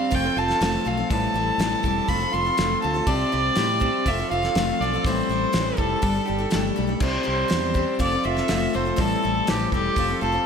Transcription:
Already playing: clean electric guitar C3 G3, steel-string acoustic guitar C4 D4 G4 C5, fiddle F5
0.11 fingered electric bass F1, clean electric guitar F2, steel-string acoustic guitar F3 A3 C4 F4 A4, fiddle G5, kick, open hi-hat
0.24 steel-string acoustic guitar C4 F4 A4
0.36 fingered electric bass F1, steel-string acoustic guitar A3 C4 F4 A4, fiddle A5
0.48 steel-string acoustic guitar C4 F4 A4, snare
0.61 fingered electric bass F1, steel-string acoustic guitar F3 A3 C4 F4 A4, snare, open hi-hat
0.85 fingered electric bass B1, clean electric guitar F3, steel-string acoustic guitar A3 C4 F4 A4, fiddle F5
0.97 steel-string acoustic guitar C4 F4 A4
1.10 fingered electric bass A1, steel-string acoustic guitar A2 E3 G3 C4 E4 A4, fiddle A5, kick, open hi-hat
1.34 fingered electric bass A1, clean electric guitar E3, steel-string acoustic guitar G3 C4 E4 A4
1.58 fingered electric bass A1, steel-string acoustic guitar A2 E3 G3 C4 E4 A4, snare, open hi-hat
1.83 fingered electric bass E1, steel-string acoustic guitar G3 C4 E4 A4, kick
2.08 fingered electric bass F1, clean electric guitar F2, steel-string acoustic guitar F3 A3 C4 F4 A4, fiddle B5, kick, open hi-hat
2.20 steel-string acoustic guitar C4 F4 A4
2.33 fingered electric bass F1, steel-string acoustic guitar A3 C4 F4 A4, fiddle C6
2.45 steel-string acoustic guitar C4 F4 A4
2.57 fingered electric bass F1, steel-string acoustic guitar F3 A3 C4 F4 A4, snare, open hi-hat
2.81 fingered electric bass D2, clean electric guitar F3, steel-string acoustic guitar A3 C4 F4 A4, fiddle A5
2.94 steel-string acoustic guitar C4 F4 A4
3.06 fingered electric bass C2, clean electric guitar C3, steel-string acoustic guitar C4 D4 G4 C5, fiddle D5, kick, open hi-hat
3.32 fingered electric bass C2, clean electric guitar G3, steel-string acoustic guitar C4 D4 G4 C5
3.55 fingered electric bass A2, clean electric guitar G3, steel-string acoustic guitar C4 D4 G4 C5, snare, open hi-hat
3.80 steel-string acoustic guitar C4 D4 G4 C5, kick
4.06 fingered electric bass F1, clean electric guitar F2, steel-string acoustic guitar F3 A3 C4 F4 A4, fiddle E5, kick, open hi-hat
4.18 steel-string acoustic guitar C4 F4 A4
4.30 fingered electric bass F1, steel-string acoustic guitar A3 C4 F4 A4, fiddle F5
4.43 steel-string acoustic guitar C4 F4 A4, snare
4.55 fingered electric bass F1, steel-string acoustic guitar F3 A3 C4 F4 A4, snare, open hi-hat
4.80 fingered electric bass B1, clean electric guitar F3, steel-string acoustic guitar A3 C4 F4 A4, fiddle D5
4.93 steel-string acoustic guitar C4 F4 A4
5.04 fingered electric bass A1, steel-string acoustic guitar A2 E3 G3 C4 E4 A4, fiddle C5, kick, open hi-hat
5.29 fingered electric bass A1, clean electric guitar E3, steel-string acoustic guitar G3 C4 E4 A4
5.52 fingered electric bass A1, steel-string acoustic guitar A2 E3 G3 C4 E4 A4, snare, open hi-hat
5.77 fingered electric bass F1, steel-string acoustic guitar G3 C4 E4 A4, fiddle A4, kick
6.02 fingered electric bass G1, steel-string acoustic guitar G3 D4 G4 A4, kick, open hi-hat
6.14 steel-string acoustic guitar D4 G4 A4
6.26 fingered electric bass G1, steel-string acoustic guitar G3 D4 G4 A4
6.39 steel-string acoustic guitar D4 G4 A4
6.50 steel-string acoustic guitar G3 D4 G4 A4, clean electric guitar A3, snare, open hi-hat
6.55 fingered electric bass G1
6.76 fingered electric bass B1, steel-string acoustic guitar G3 D4 G4 A4
6.87 steel-string acoustic guitar D4 G4 A4
7.00 fingered electric bass C2, clean electric guitar C3, steel-string acoustic guitar C4 D4 G4 C5, fiddle C5, kick, crash
7.23 clean electric guitar G3, steel-string acoustic guitar C4 D4 G4 C5
7.28 fingered electric bass C2
7.48 clean electric guitar G3, steel-string acoustic guitar C4 D4 G4 C5, snare, open hi-hat
7.52 fingered electric bass E2
7.74 steel-string acoustic guitar C4 D4 G4 C5, kick
7.99 fingered electric bass F1, clean electric guitar F2, steel-string acoustic guitar F3 A3 C4 F4 A4, fiddle D5, kick, open hi-hat
8.12 steel-string acoustic guitar C4 F4 A4
8.23 fingered electric bass F1, steel-string acoustic guitar A3 C4 F4 A4, fiddle E5
8.37 steel-string acoustic guitar C4 F4 A4, snare
8.48 fingered electric bass F1, steel-string acoustic guitar F3 A3 C4 F4 A4, snare, open hi-hat
8.74 fingered electric bass F1, clean electric guitar F3, steel-string acoustic guitar A3 C4 F4 A4, fiddle C5
8.85 steel-string acoustic guitar C4 F4 A4
8.96 fingered electric bass A1, steel-string acoustic guitar A2 E3 G3 C4 E4 A4, fiddle A4, kick, open hi-hat
9.01 clean electric guitar A2
9.22 fingered electric bass A1, clean electric guitar E3, steel-string acoustic guitar G3 C4 E4 A4
9.47 fingered electric bass A1, steel-string acoustic guitar A2 E3 G3 C4 E4 A4, fiddle G4, snare, open hi-hat
9.72 fingered electric bass E1, steel-string acoustic guitar G3 C4 E4 A4, fiddle G4, kick
9.96 fingered electric bass F1, clean electric guitar F2, steel-string acoustic guitar F3 A3 C4 F4 A4, kick, open hi-hat
10.08 steel-string acoustic guitar C4 F4 A4
10.21 fingered electric bass F1, steel-string acoustic guitar A3 C4 F4 A4, fiddle A4
10.32 steel-string acoustic guitar C4 F4 A4

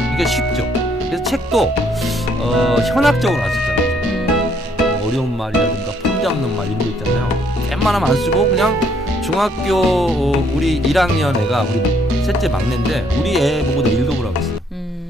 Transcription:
Already playing: upright bass B1, cuban tres A4
0.00 steel-string acoustic guitar F#3 A3 C#4 F#4, clarinet F#5, high bongo
0.24 steel-string acoustic guitar B2 F#3 B3 D#4 F#4, cuban tres D#4, high bongo, high conga, long guiro
0.50 steel-string acoustic guitar F#3 B3 D#4 F#4, high bongo, high conga
0.74 steel-string acoustic guitar F#3 B3 D#4 F#4, cuban tres F#4, high bongo, high conga, short guiro, claves
1.00 upright bass C#2, high bongo, high conga, short guiro
1.26 cuban tres C#5, muted steel-string acoustic guitar stroke, high bongo, high conga, long guiro
1.51 cuban tres E5, high bongo, high conga
1.76 upright bass A1, steel-string acoustic guitar E3 G#3 C#4 E4, high bongo, low bongo, high conga, short guiro, claves
2.01 steel-string acoustic guitar E3 G#3 C#4 E4, cuban tres C5, high conga, short guiro
2.26 steel-string acoustic guitar E3 A3 C4 E4, high bongo, high conga, long guiro, claves
2.52 steel-string acoustic guitar A3 C4 E4, clarinet B4, cuban tres E5, high bongo, high conga
2.77 steel-string acoustic guitar E3 A3 C4 E4, high bongo, high conga, short guiro
3.01 upright bass B1, cuban tres B4, clarinet C5, high bongo, high conga, short guiro, claves
3.26 clarinet D#5, muted steel-string acoustic guitar stroke, high bongo, high conga, long guiro
3.53 cuban tres D#5, high conga
3.77 upright bass E2, steel-string acoustic guitar F#3 B3 D#4 F#4, cuban tres B4, high bongo, low bongo, high conga, short guiro, claves
4.02 steel-string acoustic guitar F#3 B3 D#4 F#4, high bongo, high conga, short guiro
4.28 upright bass E2, steel-string acoustic guitar G#3 B3 E4, cuban tres G#4 B4 E5, clarinet E5, low bongo, high conga, long guiro, claves
4.78 upright bass E2, steel-string acoustic guitar G#3 B3 E4, cuban tres G#4 B4 E5, clarinet E5, low bongo, high conga, long guiro, claves
5.54 upright bass E2, steel-string acoustic guitar G#3 B3 E4, cuban tres G#4 B4 E5, clarinet E5, low bongo, high conga, long guiro, claves
6.04 upright bass E2, steel-string acoustic guitar G#3 B3 E4, cuban tres G#4 B4 E5, clarinet E5, low bongo, high conga, long guiro, claves
6.29 steel-string acoustic guitar B2 E3 G#3 B3 F#4, high bongo, high conga, long guiro, claves
6.55 high conga
6.80 steel-string acoustic guitar E3 G#3 B3 F#4, high bongo, high conga, short guiro
7.05 upright bass B1, steel-string acoustic guitar E3 G#3 B3 F#4, cuban tres B4, high bongo, low conga, short guiro, claves
7.30 cuban tres G#4, muted steel-string acoustic guitar stroke, high bongo, high conga, low conga, long guiro
7.56 steel-string acoustic guitar E3 G#3 B3 F#4, high bongo, high conga
7.81 upright bass G1, steel-string acoustic guitar E3 G#3 B3 F#4, high bongo, low bongo, high conga, short guiro, claves
8.05 cuban tres B4, high bongo, high conga, short guiro
8.31 steel-string acoustic guitar D3 G3 B3 D4 G4, high bongo, high conga, long guiro
8.57 cuban tres A4, high conga
8.81 steel-string acoustic guitar G3 B3 D4 G4, high bongo, high conga, short guiro, claves
9.07 upright bass D2, steel-string acoustic guitar G3 B3 D4 G4, high bongo, high conga, short guiro
9.31 cuban tres G4, muted steel-string acoustic guitar stroke, high bongo, high conga, long guiro
9.57 upright bass C#2, steel-string acoustic guitar G3 B3 D4 G4, high bongo, high conga
9.82 upright bass C2, steel-string acoustic guitar G3 B3 D4 G4, high bongo, low bongo, high conga, short guiro, claves
10.08 high bongo, high conga, short guiro
10.33 steel-string acoustic guitar C3 E3 G3 B3 E4, high bongo, high conga, long guiro, claves
10.59 high conga
10.83 steel-string acoustic guitar E3 G3 B3 E4, high bongo, high conga, short guiro
11.08 upright bass G2, steel-string acoustic guitar E3 G3 B3 E4, cuban tres D5, high bongo, low conga, short guiro, claves
11.33 cuban tres B4, muted steel-string acoustic guitar stroke, high bongo, high conga, long guiro
11.58 steel-string acoustic guitar E3 G3 B3 E4, high bongo, high conga
11.83 upright bass B1, steel-string acoustic guitar E3 G3 B3 E4, high bongo, low bongo, high conga, short guiro, claves
12.10 cuban tres D#5, high bongo, high conga, short guiro
12.35 steel-string acoustic guitar B2 F#3 B3 D#4 F#4, high bongo, high conga, long guiro
12.60 cuban tres C#5, high conga
12.84 steel-string acoustic guitar F#3 B3 D#4 F#4, high bongo, high conga, short guiro, claves
13.09 upright bass D#2, steel-string acoustic guitar F#3 B3 D#4 F#4, high bongo, high conga, short guiro
13.35 cuban tres B4, muted steel-string acoustic guitar stroke, high bongo, high conga, long guiro
13.61 upright bass D#2, steel-string acoustic guitar F#3 B3 D#4 F#4, high bongo, high conga
13.85 upright bass E2, steel-string acoustic guitar F#3 D#4 F#4, high bongo, low bongo, high conga, short guiro, claves
14.10 high bongo, high conga, short guiro
14.36 steel-string acoustic guitar B2 E3 G#3 B3 E4, high bongo, high conga, long guiro, claves

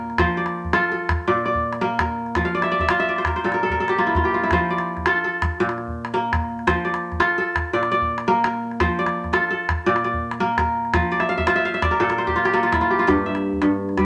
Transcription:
Already playing: kora A#2 A#3 A#4 D5
0.10 calabash click
0.18 kora F3 C5, calabash thump, calabash click
0.37 kora D5, calabash click
0.46 calabash click
0.64 calabash thump
0.73 kora F4 A4, calabash click
0.92 kora A4
1.09 calabash thump, calabash click
1.28 kora A#2 D5
1.45 kora D5, calabash click
1.55 calabash thump
1.73 calabash click
1.81 kora A#3 A#4, calabash click
1.99 kora A#4, calabash thump, calabash click
2.26 calabash click
2.35 kora F3, calabash thump, calabash click
2.45 kora F5
2.55 kora D5
2.62 kora E5, calabash click
2.71 kora D5, calabash click
2.79 kora E5, calabash thump, calabash click
2.89 kora F4 F5, calabash click
2.99 kora E5, calabash click
3.09 kora D5
3.16 kora C5, calabash click
3.25 kora A#4, calabash thump, calabash click
3.36 kora C5
3.44 kora A#2 A4
3.52 kora A#4, calabash click
3.63 kora A4
3.70 kora A#4, calabash thump, calabash click
3.80 kora A4
3.88 kora G4, calabash click
3.98 kora A#3 F4
4.07 kora E4
4.15 kora F4, calabash thump
4.24 kora G4, calabash click
4.33 kora F4, calabash click
4.42 kora E4, calabash click
4.51 kora F3 C5, calabash thump, calabash click
4.69 kora D5, calabash click
4.78 calabash click
4.97 calabash thump, calabash click
5.06 kora F4 A4, calabash click
5.24 kora A4
5.42 calabash thump, calabash click
5.60 kora A#2
5.69 calabash click
5.78 calabash click
5.88 calabash thump
6.05 calabash click
6.14 kora A#3 A#4, calabash click
6.33 calabash thump, calabash click
6.59 calabash click
6.67 kora F3 C5, calabash thump, calabash click
6.85 kora D5, calabash click
6.94 calabash click
7.12 calabash thump, calabash click
7.20 kora F4 A4, calabash click
7.38 kora A4
7.56 calabash thump, calabash click
7.73 kora A#2 D5
7.83 calabash click
7.91 kora D5, calabash click
8.01 calabash thump
8.18 calabash click
8.27 kora A#3 A#4, calabash click
8.44 kora A#4, calabash click
8.71 calabash click
8.80 kora F3 C5, calabash thump, calabash click
8.99 kora D5
9.06 calabash click
9.24 calabash thump, calabash click
9.33 kora F4 A4, calabash click
9.51 kora A4
9.69 calabash thump, calabash click
9.86 kora A#2 D5
9.96 calabash click
10.04 kora D5, calabash click
10.14 calabash thump
10.31 calabash click
10.40 kora A#3 A#4, calabash click
10.58 kora A#4, calabash thump, calabash click
10.85 calabash click
10.94 kora F3, calabash thump, calabash click
11.03 calabash click
11.11 kora D5, calabash click
11.20 kora E5, calabash click
11.29 kora F5
11.38 kora E5, calabash thump, calabash click
11.47 kora F4 C5, calabash click
11.56 kora E5
11.65 kora F5, calabash click
11.74 kora E5, calabash click
11.82 kora D5, calabash thump, calabash click
11.91 kora A#4, calabash click
12.00 kora A#2 A4, calabash click
12.09 kora A#4, calabash click
12.18 kora C5, calabash click
12.27 kora G4, calabash thump
12.36 kora F4, calabash click
12.45 kora G4, calabash click
12.53 kora A#3 A4, calabash click
12.63 kora F4
12.72 kora E4, calabash thump, calabash click
12.81 kora F4
12.90 kora G4
12.99 kora F4
13.07 kora G2 G4, calabash thump, calabash click
13.18 calabash click
13.26 kora E5
13.35 calabash click
13.53 calabash thump
13.62 kora G2, calabash click
13.71 calabash click
13.89 calabash click
13.97 kora G3, calabash thump, calabash click

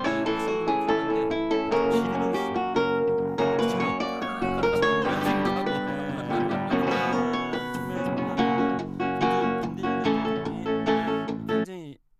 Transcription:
0.03 nylon-string guitar A2 E3 A3 C#4 E4 C#5
0.25 nylon-string guitar E3 A3 C#4 E4 A4
0.46 nylon-string guitar F#4, muted nylon-string guitar stroke
0.66 nylon-string guitar A3 C#4 E4 G#4
0.87 nylon-string guitar E3 A3 C#4 E4 A4
1.08 nylon-string guitar A3 C#4 E4
1.30 nylon-string guitar E4, muted nylon-string guitar stroke
1.50 nylon-string guitar A3 C#4 E4 A4
1.70 fretless electric bass F#1, nylon-string guitar F#2 C#3 F#3 A#3 C#4 F#4 A#4
1.91 nylon-string guitar A#3 C#4 F#4
2.03 fretless electric bass F#1
2.12 nylon-string guitar F#3 A#3 C#4 F#4
2.33 nylon-string guitar A#3 C#4 F#4 G4
2.54 nylon-string guitar F#4, muted nylon-string guitar stroke
2.74 fretless electric bass F#1, nylon-string guitar A#3 C#4 F#4 A#4
3.07 fretless electric bass F#1
3.18 fretless electric bass F#1
3.38 fretless electric bass F#1, nylon-string guitar F#2 C#3 F#3 A#3 C#4 F#4 A#4
3.59 nylon-string guitar A#3 C#4 F#4 B4
3.70 fretless electric bass F#1
3.79 nylon-string guitar F#3 A#3 C#4 F#4 C#5
4.00 nylon-string guitar A#3 C#4 F#4 D5
4.21 nylon-string guitar C#5, muted nylon-string guitar stroke
4.41 fretless electric bass F#1, nylon-string guitar A#3 C#4 F#4
4.63 nylon-string guitar A#4
4.74 fretless electric bass F#1
4.82 fretless electric bass D2, nylon-string guitar F#2 C#5
5.04 fretless electric bass G1, nylon-string guitar G2 B2 D3 G3 B3 G4 B4
5.11 nylon-string guitar D3 G3 B3 G4
5.16 nylon-string guitar D3 G3 B3 G4
5.20 nylon-string guitar D3 G3 B3 G4
5.25 nylon-string guitar B2 D3 G3 B3 D4 G4
5.35 fretless electric bass G1
5.45 nylon-string guitar G3 B3 G4
5.66 nylon-string guitar B4
5.87 muted nylon-string guitar stroke
6.09 fretless electric bass G1
6.29 nylon-string guitar A#2 D3 G3 B3 G4
6.40 fretless electric bass G1
6.49 fretless electric bass G1, nylon-string guitar G2 G3 B3 G4
6.70 fretless electric bass F#1, nylon-string guitar F#2 B2 F#3 B3 C#4 F#4
6.82 nylon-string guitar F#3 B3 C#4 F#4
6.87 nylon-string guitar F#3 B3 C#4 F#4
6.91 nylon-string guitar B2 F#3 B3 C#4 F#4 B4
7.03 fretless electric bass F#1
7.12 nylon-string guitar B3 C#4 F#4 A#4
7.33 nylon-string guitar C#5
7.53 nylon-string guitar B4, muted nylon-string guitar stroke
7.75 fretless electric bass F#1
7.96 nylon-string guitar F#3 B3 C#4 F#4
8.06 fretless electric bass F#1
8.17 fretless electric bass F#1, nylon-string guitar B3 C#4 F#4
8.37 fretless electric bass F#1, nylon-string guitar C#3 F#3 A#3 C#4 F#4
8.58 nylon-string guitar A#3 C#4 F#4
8.69 fretless electric bass F#1
8.79 muted nylon-string guitar stroke
9.00 nylon-string guitar A#3 C#4 F#4
9.21 nylon-string guitar C#3 F#3 A#3 C#4 F#4
9.41 fretless electric bass F#1, nylon-string guitar A#3 C#4 F#4
9.62 fretless electric bass F#1, muted nylon-string guitar stroke
9.83 nylon-string guitar A#3 C#4 F#4
10.04 fretless electric bass A1, nylon-string guitar C#3 E3 A3 C#4 A4
10.25 nylon-string guitar A3 C#4 A4
10.36 fretless electric bass A1
10.45 muted nylon-string guitar stroke
10.66 nylon-string guitar A3 C#4 A4
10.86 nylon-string guitar C#3 E3 A3 C#4 A4
11.07 fretless electric bass A1, nylon-string guitar A3 C#4 A4
11.28 fretless electric bass A1, muted nylon-string guitar stroke
11.49 nylon-string guitar A3 C#4 A4

